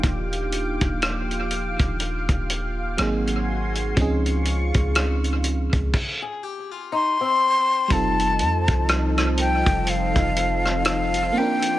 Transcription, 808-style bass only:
X:1
M:4/4
L:1/16
Q:"Swing 16ths" 1/4=61
K:Fmix
V:1 name="808-style bass" clef=bass
E,,,3 E,,,4 E,,,2 E,,,3 _A,,,4 | _D,,3 D,,4 D,, z8 | F,,,2 F,, C,,4 F,,,2 F,,,4- F,,, z2 |]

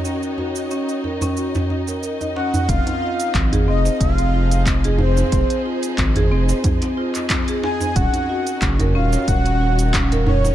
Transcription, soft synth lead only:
X:1
M:4/4
L:1/8
Q:"Swing 16ths" 1/4=91
K:Fphr
V:1 name="Soft synth lead"
z6 z g | f2 z e f2 z c- | c z6 a | g2 z f g2 z d |]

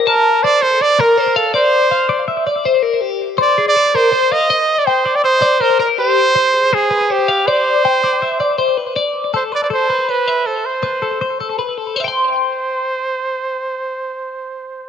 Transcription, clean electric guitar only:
X:1
M:4/4
L:1/8
Q:1/4=161
K:Am
V:1 name="Clean electric guitar"
a2 c A c _B c f | d2 f d e d c _B | G2 c _A c _B c f | _e2 g d e d c _B |
G2 c _A c B c f | d2 g d e d c B | d2 A B A B c e | c2 B A c A B A |
[cegc']8- | [cegc']8 |]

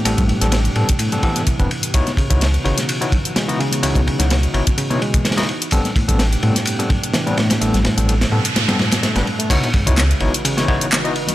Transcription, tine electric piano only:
X:1
M:4/4
L:1/16
Q:"Swing 16ths" 1/4=127
K:Alyd
V:1 name="Tine electric piano"
[=G,B,=C=DA] z2 [G,B,CDA] z2 [G,B,CDA] z2 [G,B,CDA] [G,B,CDA] z2 [G,B,CDB] z2 | [B,DEFc] z2 [B,DEFc] z2 [B,DEFc] z2 [B,DEFc] z3 [B,DEFd] z2 | [B,DEFc] z2 [B,DEFc] z2 [B,DEFc] z2 [B,DEFc] z3 [B,DEFd] z2 | [=G,B,=C=DA] z2 [G,B,CDA] z2 [G,B,CDA] z2 [G,B,CDA] z3 [G,B,CDB] z2 |
[=G,B,=C=DA] z2 [G,B,CDA] z2 [G,B,CDA] z2 [G,B,CDA] z3 [G,B,CDB] z2 | [B,DEFc] z2 [B,DEFc] z2 [B,DEFc] z2 [B,DEFc] [B,DEFc] z2 [B,DEFd] z2 |]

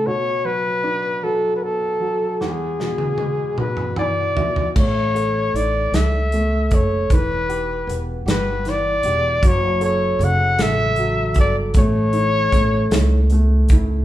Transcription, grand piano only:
X:1
M:6/8
L:1/8
Q:3/8=51
K:Emix
V:1 name="Grand piano"
B,, F, D F, B, F, | E,, B,, G, B,, [E,g] [B,,e] | [K:Amix] A, A E A A, A | E, G B, G E, G |
F, A C, A F, A | A, E A, E A, E |]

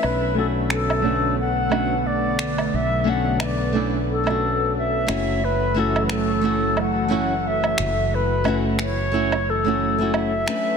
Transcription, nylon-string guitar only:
X:1
M:4/4
L:1/16
Q:"Swing 16ths" 1/4=89
K:Bm
V:1 name="Nylon-string guitar"
[A,CDB]2 [A,CDF]4 [A,CDF]2 z2 [A,CDF] z4 z | z2 [A,CDF]2 z2 [A,CDE] z2 [A,CDF]4- [A,CDF] [A,CEF]2 | z2 [A,CEF]4 [A,CEF]2 z2 [A,CEF] z4 z | z2 [A,CEF]2 z2 [A,CEF] z2 [A,CEF]2 [A,CEF]2 z [A,CDB]2 |]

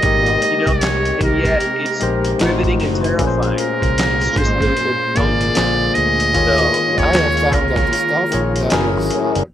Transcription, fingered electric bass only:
X:1
M:4/4
L:1/16
Q:"Swing 16ths" 1/4=76
K:Bbdor
V:1 name="Fingered electric bass" clef=bass
A,,,2 z C,,3 C,,2 z2 B,,,2 =A,,,2 ^F,,,2 | B,,,2 z C,,3 A,,,2 z2 A,,,2 B,,,2 =D,,2 | E,,2 z E,,3 D,,2 z2 B,,,2 _G,,, A,,, z G,,, |]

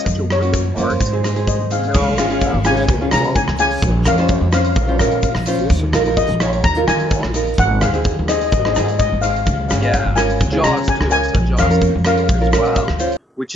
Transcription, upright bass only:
X:1
M:4/4
L:1/16
Q:1/4=128
K:Db
V:1 name="Upright bass" clef=bass
G,,6 G,, G,, A,,8 | D,,2 A,,,3 A,,,3 D,,2 D,3 D,,3 | B,,,2 F,,3 F,,3 B,,,2 B,,3 B,,,3 | E,,2 B,,,3 B,,,3 E,,2 E,3 B,,,3 |
A,,,2 E,,3 E,,3 A,,,2 A,,3 A,,,3 | D,,2 A,,,3 A,,,3 D,,2 D,3 D,,3 | B,,,2 F,,3 F,,3 B,,,2 B,,3 =D,,3 |]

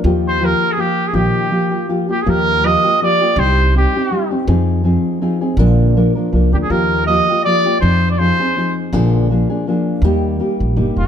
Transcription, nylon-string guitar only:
X:1
M:3/4
L:1/8
Q:"Swing" 1/4=163
K:Eb
V:1 name="Nylon-string guitar"
[E,F,B,FG]2 [F,B,FG]2 [F,B,FG]2 | [E,F,B,FG]2 [F,B,FG] [B,FG] [F,B,FG] [B,FG] | [E,F,B,FG]2 [F,B,FG] [B,FG] [F,B,FG] [B,FG] | [C,G,CEG]2 [G,CEG] [CEG] [G,CEG] [CEG] |
[F,CEA]2 [F,CEA]2 [F,CEA] [CEA] | [B,,D,F,B,DB]2 [F,B,DB] [F,B,DB] [F,B,DB] [F,B,DB] | [E,F,B,FG]2 [F,B,FG] [B,FG] [F,B,FG] [B,FG] | [F,CEA]2 [F,CEA] [CEA] [F,CEA]2 |
[B,,D,F,B,DA]2 [F,B,DA] [F,B,DA] [F,B,DA]2 | [E,G,B,EG]2 [G,B,EG]2 [G,B,EG]2 |]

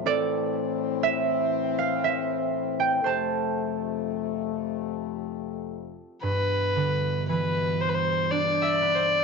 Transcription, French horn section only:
X:1
M:3/4
L:1/8
Q:1/4=59
K:Gmix
V:1 name="French horn section" clef=bass
[A,,E,C]6 | [F,,C,A,]6 | [G,,B,,E,]6 |]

